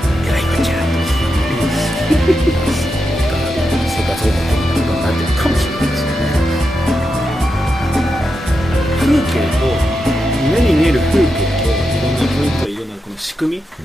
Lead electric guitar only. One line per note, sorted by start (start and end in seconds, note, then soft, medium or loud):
0.29 0.54 D5 medium
0.57 0.83 E5 medium
0.84 2.17 D5 medium
2.18 2.68 C5 medium
2.69 3.21 D5 medium
3.20 3.62 E5 medium
3.62 3.73 D5 medium
3.74 4.09 G5 medium
4.50 4.77 D5 medium
4.75 5.03 E5 medium
5.05 6.36 D5 medium
6.37 6.61 C5 medium
6.62 6.89 D5 medium
6.87 7.27 E5 medium
7.28 7.41 F#5 medium
7.42 8.17 G5 medium
8.72 8.98 C5 medium
8.98 9.40 D5 medium
9.36 9.47 E5 medium
9.48 12.13 E5 medium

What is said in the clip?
えらいこっちゃーってことになってね、うん、だあの生活保護的なことになっちゃうかもしれないですよね。そうですね。あの風景と、目に見える風景といろんな教育とかいろんなこの仕組み